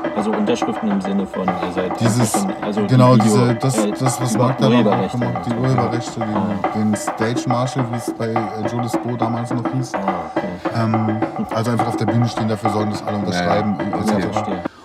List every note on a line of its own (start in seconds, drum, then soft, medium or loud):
0.04 bombo rim soft
0.04 bombo low medium
0.04 cowbell medium
0.04 djembe tone medium
0.04 djembe bass medium
0.18 bombo rim medium
0.18 djembe slap medium
0.33 cowbell soft
0.33 djembe slap medium
0.33 djembe tone medium
0.47 bombo rim soft
0.47 cowbell soft
0.47 djembe tone loud
0.62 bombo rim medium
0.62 djembe slap soft
0.62 djembe tone medium
0.62 djembe bass medium
0.76 cowbell soft
0.76 djembe slap medium
0.90 bombo low medium
0.90 djembe slap medium
0.90 djembe tone medium
1.05 bombo rim medium
1.05 cowbell medium
1.19 djembe slap soft
1.19 djembe bass medium
1.34 cowbell soft
1.48 bombo rim medium
1.48 cowbell medium
1.48 djembe slap medium
1.48 djembe tone medium
1.62 bombo rim soft
1.62 djembe slap medium
1.76 bombo low medium
1.76 cowbell medium
1.76 djembe slap medium
1.76 djembe bass medium
1.91 bombo rim medium
1.91 djembe tone medium
2.05 cowbell soft
2.05 djembe slap medium
2.05 djembe tone medium
2.20 cowbell soft
2.20 djembe slap medium
2.20 djembe slap soft
2.34 bombo rim medium
2.34 djembe slap medium
2.34 djembe bass medium
2.48 cowbell soft
2.48 djembe tone medium
2.62 bombo low medium
2.62 djembe slap medium
2.62 djembe tone medium
2.77 bombo rim medium
2.77 cowbell soft
2.92 djembe bass soft
3.05 cowbell soft
3.05 djembe bass soft
3.20 bombo rim medium
3.20 cowbell soft
3.20 djembe slap soft
3.34 djembe slap medium
3.48 bombo rim soft
3.48 bombo low medium
3.48 cowbell medium
3.48 djembe bass medium
3.63 bombo rim medium
3.78 cowbell soft
3.78 djembe slap medium
3.78 djembe tone medium
3.78 djembe tone loud
3.92 bombo rim soft
3.92 cowbell soft
3.92 djembe tone medium
4.06 bombo rim medium
4.06 djembe slap soft
4.06 djembe slap medium
4.06 djembe bass medium
4.21 cowbell medium
4.21 djembe tone medium
4.35 bombo low medium
4.35 djembe slap medium
4.35 djembe tone medium
4.49 bombo rim medium
4.49 cowbell soft
4.49 djembe slap medium
4.63 djembe slap soft
4.63 djembe tone loud
4.63 djembe bass medium
4.78 cowbell soft
4.78 djembe tone medium
4.92 bombo rim medium
4.92 cowbell medium
4.92 djembe slap medium
4.92 djembe tone medium
5.07 bombo rim soft
5.21 bombo rim soft
5.21 bombo low medium
5.21 cowbell medium
5.21 djembe bass medium
5.35 bombo rim medium
5.50 cowbell soft
5.50 djembe slap medium
5.50 djembe tone medium
5.64 bombo rim soft
5.64 cowbell soft
5.64 djembe slap medium
5.78 bombo rim medium
5.78 djembe slap soft
5.78 djembe bass medium
5.93 cowbell soft
5.93 djembe bass medium
6.07 bombo low medium
6.07 djembe slap medium
6.07 djembe tone medium
6.21 bombo rim medium
6.21 cowbell soft
6.35 djembe slap medium
6.35 djembe slap soft
6.35 djembe bass medium
6.51 cowbell soft
6.64 bombo rim medium
6.64 cowbell soft
6.64 djembe slap medium
6.64 djembe tone medium
6.64 djembe bass medium
6.93 bombo rim soft
6.93 bombo low loud
6.93 cowbell medium
6.93 djembe bass medium
7.07 bombo rim medium
7.07 djembe slap medium
7.21 cowbell soft
7.21 djembe slap medium
7.21 djembe tone medium
7.36 bombo rim soft
7.36 cowbell soft
7.36 djembe bass medium
7.50 bombo rim medium
7.50 djembe slap soft
7.50 djembe bass medium
7.65 cowbell soft
7.79 bombo low loud
7.79 djembe slap medium
7.79 djembe tone medium
7.93 bombo rim medium
7.93 cowbell soft
8.08 djembe slap soft
8.08 djembe bass medium
8.22 cowbell soft
8.36 bombo rim medium
8.36 cowbell soft
8.36 djembe slap medium
8.36 djembe tone medium
8.51 bombo rim soft
8.65 bombo low medium
8.65 cowbell medium
8.65 djembe slap soft
8.65 djembe tone medium
8.65 djembe bass medium
8.79 bombo rim medium
8.93 djembe slap medium
8.93 djembe tone medium
8.93 djembe tone loud
9.08 cowbell soft
9.22 bombo rim medium
9.22 djembe tone medium
9.22 djembe bass medium
9.37 cowbell soft
9.37 djembe slap soft
9.51 bombo low medium
9.51 djembe slap medium
9.51 djembe tone medium
9.65 bombo rim medium
9.65 cowbell soft
9.65 djembe tone medium
9.79 djembe bass medium
9.94 cowbell soft
9.94 djembe slap medium
10.08 bombo rim medium
10.08 cowbell soft
10.08 djembe slap medium
10.08 djembe tone medium
10.22 bombo rim soft
10.36 bombo rim soft
10.36 bombo low medium
10.36 cowbell medium
10.36 djembe tone loud
10.36 djembe bass medium
10.36 shekere soft
10.51 shekere soft
10.65 cowbell medium
10.65 djembe slap medium
10.65 djembe tone medium
10.79 bombo rim soft
10.79 cowbell soft
10.94 bombo rim medium
10.94 djembe slap soft
10.94 djembe tone medium
10.94 djembe bass medium
11.08 cowbell medium
11.08 djembe bass medium
11.22 bombo low medium
11.22 djembe slap medium
11.22 djembe tone loud
11.22 djembe tone medium
11.22 shekere medium
11.36 bombo rim medium
11.36 shekere soft
11.51 djembe slap medium
11.51 djembe slap soft
11.51 djembe bass medium
11.66 cowbell soft
11.79 bombo rim medium
11.79 cowbell soft
11.79 djembe slap medium
11.79 djembe tone medium
11.94 bombo rim soft
11.94 djembe bass medium
12.08 bombo rim soft
12.08 bombo low medium
12.08 cowbell medium
12.08 djembe tone medium
12.08 djembe bass medium
12.08 shekere soft
12.22 bombo rim medium
12.22 shekere soft
12.37 cowbell soft
12.37 djembe slap medium
12.37 djembe tone medium
12.51 bombo rim soft
12.51 cowbell soft
12.65 bombo rim medium
12.65 djembe slap soft
12.65 djembe tone medium
12.65 djembe bass medium
12.80 cowbell soft
12.80 djembe bass medium
12.93 bombo low loud
12.93 djembe slap medium
12.93 djembe tone medium
12.93 shekere medium
13.07 bombo rim medium
13.07 cowbell medium
13.07 shekere soft
13.22 djembe slap soft
13.22 djembe bass medium
13.38 cowbell soft
13.50 bombo rim loud
13.50 cowbell medium
13.50 djembe slap medium
13.50 djembe tone medium
13.65 bombo rim soft
13.79 bombo rim soft
13.79 bombo low loud
13.79 cowbell medium
13.79 djembe tone medium
13.79 djembe bass medium
13.79 shekere medium
13.93 bombo rim medium
13.93 djembe tone medium
13.93 shekere soft
14.08 cowbell soft
14.08 djembe slap medium
14.08 djembe tone medium
14.22 bombo rim soft
14.22 cowbell soft
14.22 djembe tone medium
14.36 bombo rim medium
14.36 djembe slap soft
14.36 djembe bass medium
14.51 cowbell medium
14.51 djembe tone medium